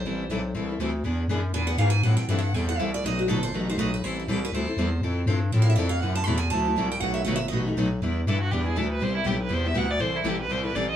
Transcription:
X:1
M:4/4
L:1/8
Q:"Swing" 1/4=241
K:Em
V:1 name="Steel-string acoustic guitar"
c4 z4 | z4 ^g f =f g | f g (3f e f g f e d | ^d F A c B c d B |
c E G B c4- | c2 z2 (3e =f e d f | f a b ^g a3 =g | f e f e ^d z3 |
z8 | z8 | z8 |]
V:2 name="Violin"
z8 | z8 | z8 | z8 |
z8 | z8 | z8 | z8 |
z2 A F G ^G A B | c E G B c e f d | c E G B c B d ^d |]
V:3 name="Steel-string acoustic guitar"
[E,G,CEA] z [E,G,CEA] z [E,G,CEA] [CEA] [E,G,CEA] z | [E,B,D^G] z [E,B,DG] z [E,B,DG] [B,DG] [E,B,DG] z | [E,G,CEA] z [E,G,CEA] z [E,G,CEA] [CEA] [E,G,CEA] z | [B,,F,A,^DF] z [B,,F,A,DF] z [B,,F,A,DF] [A,DF] [B,,F,A,DF] z |
[E,G,CEA] z [E,G,CEA] z [E,G,CEA] [CEA] [E,G,CEA] z | [=F,CEA] z [F,CEA] z [F,CEA] [CEA] [F,CEA] z | [C,E,A,EF] z [C,E,A,EF] z [C,E,A,EF] [A,EF] [C,E,A,EF] z | [B,,F,A,^DF] z [B,,F,A,DF] z [B,,F,A,DF] [A,DF] [B,,F,A,DF] z |
[E,G,DEB] z [E,G,DEB] z [E,G,DEB] [DEB] [E,G,DEB] z | [C,G,B,EG] z [C,G,B,EG] z [C,G,B,EG] [B,EG] [C,G,B,EG] z | [C,E,G,CEA] z [C,E,G,CEA] z [C,E,G,CEA] [G,CEA] [C,E,G,CEA] z |]
V:4 name="Steel-string acoustic guitar"
[E,G,CEA] z [E,G,CEA] z [E,G,CEA] z [E,G,CEA] z | [E,B,D^GB] z [E,B,DGB] z [E,B,DGB] z [E,B,DGB] z | [E,G,CEA] z [E,G,CEA] z [E,G,CEA] z [E,G,CEA] z | [B,,F,A,^DFB] z [B,,F,A,DFB] z [B,,F,A,DFB] z [B,,F,A,DFB] z |
[E,G,CEA] z [E,G,CEA] z [E,G,CEA] z [E,G,CEA] z | [=F,CEA] z [F,CEA] z [F,CEA] z [F,CEA] z | [F,CEA] z [F,CEA] z [F,CEA] z [F,CEA] z | [B,,F,A,^DFB] z [B,,F,A,DFB] z [B,,F,A,DFB] z [B,,F,A,DFB] z |
[E,G,DEB] z [E,G,DEB] z [E,G,DEB] z [E,G,DEB] z | [C,G,B,EG] z [C,G,B,EG] z [C,G,B,EG] z [C,G,B,EG] z | [C,E,G,CEA] z [C,E,G,CEA] z [C,E,G,CEA] z [C,E,G,CEA] z |]
V:5 name="FM bass" clef=bass
A,,,2 B,,,2 C,,2 D,,2 | E,,2 F,,2 E,,2 ^G,,2 | A,, A,, G,,2 E,,2 C,,2 | B,,,2 G,,,2 A,,,2 B,,,2 |
A,,,2 C,,2 D,, D,, E,,2 | =F,,2 G,,2 A,,2 F,,2 | F,,2 E,,2 D,,2 C,,2 | B,,,2 G,,,2 A,,,2 B,,,2 |
E,,2 G,,2 E,,2 D,,2 | C,,2 B,,,2 E,,2 D,,2 | C,,2 A,,,2 C,,2 A,,,2 |]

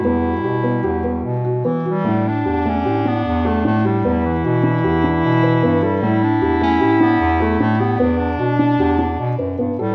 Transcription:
X:1
M:5/4
L:1/8
Q:1/4=151
K:Edor
V:1 name="Felt piano"
B,2 G B, G B,2 F B, F | A,2 G A, G D2 A D G | B,2 F D G D2 B B, A | A,2 G A, G D2 A D G |
B,2 F D G D2 B B, A |]
V:2 name="Cello"
G,8- G, z | D8- D2 | E8- E2 | E8- E2 |
D8- D z |]
V:3 name="Clarinet"
E8 z G,- | G, D2 C2 B,2 A, A, G,- | G, E,8 G,- | G, D2 C2 B,2 A, A, B,- |
B, D6- D z G, |]
V:4 name="Woodwind section" clef=bass
[E,G,F]8- [E,G,F]2 | z8 z2 | z8 z2 | z8 z2 |
z8 z2 |]
V:5 name="Bass clarinet" clef=bass
E,,2 B,,2 E,,2 B,,2 E,2 | A,,2 E,,2 A,,2 E,,2 A,,2 | E,,2 B,,2 E,,2 B,,2 G,,2 | A,,2 E,,2 A,,2 E,,2 A,,2 |
E,,2 B,,2 E,,2 B,, F,, G,, A,, |]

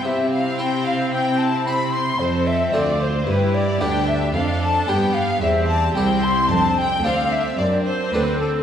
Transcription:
X:1
M:4/4
L:1/8
Q:1/4=111
K:C
V:1 name="Flute"
e f g f g a b c' | [K:Ddor] c e d c B d g e | f a g f e a g c' | a g f e d c B A |]
V:2 name="Violin section"
e f g f g a b c' | [K:Ddor] c e d c B d g e | f a g f e a g c' | a g f e d c B A |]
V:3 name="Violin section"
E8 | [K:Ddor] A2 F2 G4 | A2 G2 G2 E2 | D2 D2 D4 |]
V:4 name="Harpsichord"
z2 [Ec]2 z2 [Ec]2 | [K:Ddor] z2 [A,DA]2 z2 [B,DG]2 | z2 [B,DG]2 z2 [CEG]2 | z2 [CDA]2 z2 [CDA]2 |]
V:5 name="Harpsichord" clef=bass
C,8 | [K:Ddor] F,,2 D,,2 G,,2 D,,2 | F,,2 G,,2 E,,2 C,,2 | F,,2 D,,2 ^F,,2 D,,2 |]
V:6 name="Viola section"
C8 | [K:Ddor] C4 E2 D2 | D2 B,2 C2 C2 | C2 C2 C4 |]
V:7 name="Cello section" clef=bass
C,8 | [K:Ddor] F,,2 D,,2 G,,2 D,,2 | F,,2 G,,2 E,,2 C,,2 | F,,2 D,,2 ^F,,2 D,,2 |]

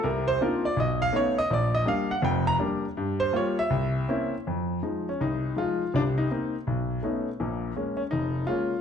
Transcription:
X:1
M:4/4
L:1/16
Q:"Swing" 1/4=164
K:Fm
V:1 name="Grand piano"
B2 c2 B2 =d2 ^d2 f2 ^c2 d2 | =d2 e2 f2 _g2 =g2 b2 z4 | z2 c2 d2 =e8- e z | z6 D2 E4 F4 |
=D2 E12 z2 | z6 D2 E4 F4 |]
V:2 name="Grand piano"
[C,,C,]4 [B,C=DEF]2 z2 =B,,,4 [=A,=B,^C^D]2 z2 | B,,,4 [G,B,=D]2 z2 [F,,,F,,]4 [G,B,D]2 z2 | G,,4 [G,B,F]2 z2 C,,4 [B,CD=E]2 z2 | F,,4 [F,A,E]2 z2 C,,4 [F,A,E]2 z2 |
[C,,C,]4 [B,CE]2 z2 =B,,,4 [=A,=B,^C^D]2 z2 | [B,,,B,,]4 [A,B,D]2 z2 F,,,4 [A,B,D]2 z2 |]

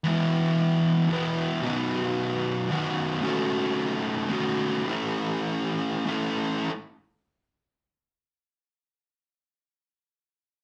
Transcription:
X:1
M:3/4
L:1/8
Q:1/4=106
K:E
V:1 name="Distorted electric guitar"
[E,G,B,E]4 [E,G,B,E]2 | [B,,D,F,B,F]4 [B,,D,F,B,F]2 | [A,CFA]4 [A,CFA]2 | [A,CEA]4 [A,CEA]2 |
z6 | z6 |]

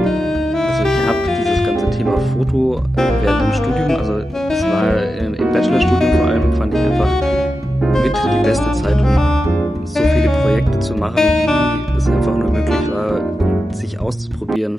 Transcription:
X:1
M:4/4
L:1/8
Q:"Swing" 1/4=198
K:Eb
V:1 name="Tenor saxophone"
E3 =E2 G3 | F F2 z4 z | z3 C B, D C B, | _C =E, z2 ^C _E =E _C- |
_C z3 E F _G E- | E z3 E F _G _D- | _D z3 c A F D | D F, A, C D2 z2 |
z E2 _D2 z3 | z E2 D2 z3 | z2 E D z4 | z8 |]
V:2 name="Grand piano"
z6 [G,B,_D=E] z | z3 [A,CDG] z [A,CDG] z2 | z3 [G,B,DF] z4 | z8 |
z3 [B,_CE_G]3 z2 | [B,_DF_G]3 z [B,CEA] z3 | z3 [A,CEF] z2 [A,CEF] z | z6 [A,CDF] z |
z6 [G,B,_D=E] z | z6 z [E,,G,B,DF]- | [E,,G,B,DF]2 z [G,B,DEF] z2 [G,B,DEF] z | [A,B,_D_F_G] z6 [A,CE=F=G] |]
V:3 name="Upright bass" clef=bass
E,,2 D,,2 C,,2 =E,,2 | F,,2 A,,2 B,,2 C,2 | E,,2 C,,2 B,,,2 A,,,2 | =A,,,2 ^C,,2 =E,, z _G,,2 |
A,,2 E,, z _G,,2 F,,2 | E,,2 _D,,2 C,,2 =D,,2 | _D,,2 C,,2 G,,,2 A,,,2 | B,,,2 C,,2 D,,2 F,,2 |
E,,2 D,,2 C,,2 G,,2 | F,,2 E,,2 B,,,2 C,,2 | E,,2 D,,2 E,,2 F,,2 | _G,, z A,,2 B,,2 E,,2 |]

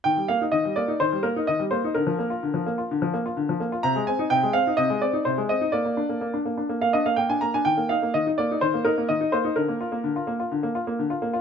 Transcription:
X:1
M:4/4
L:1/16
Q:1/4=126
K:Eb
V:1 name="Grand piano"
g2 f2 e2 d2 c2 B2 e2 c2 | B12- B2 z2 | b2 a2 g2 f2 e2 d2 c2 e2 | d8- d f e f g a b a |
g2 f2 e2 d2 c2 B2 e2 c2 | B12- B2 z2 |]
V:2 name="Grand piano"
E, G, B, E E, G, B, E E, G, B, E E, G, B, E | D, F, B, F D, F, B, F D, F, B, F D, F, B, F | C, A, C E C, A, C E C, A, C E C, A, C E | B, B, D B, B, D B, D B, B, D B, B, D B, D |
E, B, E B, E, E B, E E, B, E B, E, E B, E | D, B, F B, D, F B, F D, B, F B, D, F B, F |]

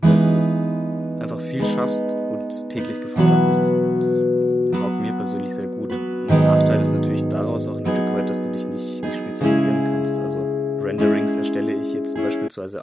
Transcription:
X:1
M:4/4
L:1/8
Q:1/4=77
K:E
V:1 name="Steel-string acoustic guitar"
[E,G,B,DB]4 [G,B,DB]3 [B,DB] | [B,,E,F,B,FB]4 [F,B,FB]3 [F,B,FB] | [G,,D,F,B,DG]4 [F,B,DG]3 [F,B,DG] | [C,G,CEG]4 [G,CEG]3 [CEG] |]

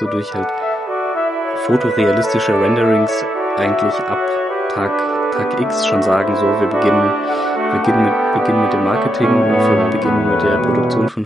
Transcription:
X:1
M:4/4
L:1/16
Q:1/4=108
K:G
V:1 name="Cornet"
d2 f2 e2 d2 e2 ^c2 B2 e2 | ^c2 d2 e2 c2 d2 e2 d2 c2 | B4 B4 e4 c4 | d4 f/2 e/2 f3 g4 d4 |
^c8 B6 z2 |]
V:2 name="Trumpet"
z2 A4 F2 E4 B4 | A6 E2 F4 F4 | G2 B2 A2 G2 A2 F2 E2 A2 | F2 G2 A2 F2 G2 A2 G2 F2 |
z16 |]
V:3 name="Trombone"
z16 | z16 | z2 D4 B,2 A,4 E4 | D6 A,2 B,4 B,4 |
A,2 ^C2 B,2 A,2 B,2 A,2 G,2 C2 |]
V:4 name="Bass trombone" clef=bass
z16 | z16 | z16 | z16 |
z2 A,,4 F,,2 E,,4 B,,4 |]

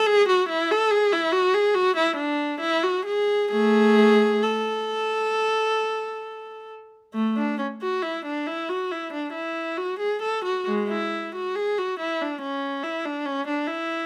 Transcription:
X:1
M:4/4
L:1/16
Q:1/4=68
K:A
V:1 name="Viola"
G F E A G E F G F E D2 E F G2 | [A,G]4 A8- A2 z2 | A, D C F E D E F E D E2 F G A F | G, E2 F G F E D C2 E D C D E2 |]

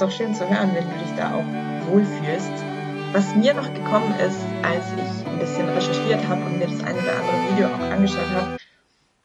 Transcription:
X:1
M:6/8
L:1/16
Q:3/8=70
K:D
V:1 name="Violin"
f6 g6 | g12 | f6 c6 | d6 d6 |
d6 g6 |]
V:2 name="Violin"
B2 A2 F2 E2 F2 F2 | E2 D F E2 F2 G2 A2 | B2 A2 F2 E2 F2 F2 | E2 D F G2 F2 z4 |
B2 A2 F2 E2 G2 G2 |]
V:3 name="Viola"
z6 A,6 | G,12 | F,12 | B,6 A,2 F,2 A,2 |
B,12 |]
V:4 name="Cello" clef=bass
D,12- | D,12 | D,6 A,,6 | D,12 |
B,,6 E,,6 |]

